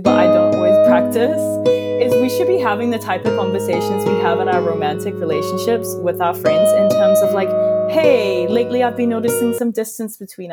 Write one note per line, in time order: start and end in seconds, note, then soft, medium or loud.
0.05 3.24 G#2 medium
0.05 0.85 B3 soft
0.05 3.21 D#4 soft
0.05 3.22 G#4 soft
0.05 0.51 D#5 loud
0.52 1.65 D#5 loud
0.86 3.21 B3 medium
1.66 2.10 B4 loud
2.11 3.25 B4 medium
3.25 6.44 G#2 medium
3.25 4.05 A#4 medium
3.73 4.85 G#4 medium
4.06 7.22 F#3 medium
4.06 4.52 A#4 medium
4.52 6.11 F#4 medium
5.32 6.41 C#5 soft
6.45 9.58 G#2 medium
6.45 6.89 D#5 loud
6.90 8.03 D#5 loud
7.24 9.58 F#3 medium
8.04 9.58 B4 medium
8.50 9.27 F#4 soft
9.28 9.58 A#4 medium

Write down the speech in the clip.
but I don't always practice is we should be having the type of conversations we have in our romantic relationships with our friends in terms of like, Hey, lately I've been noticing some distance between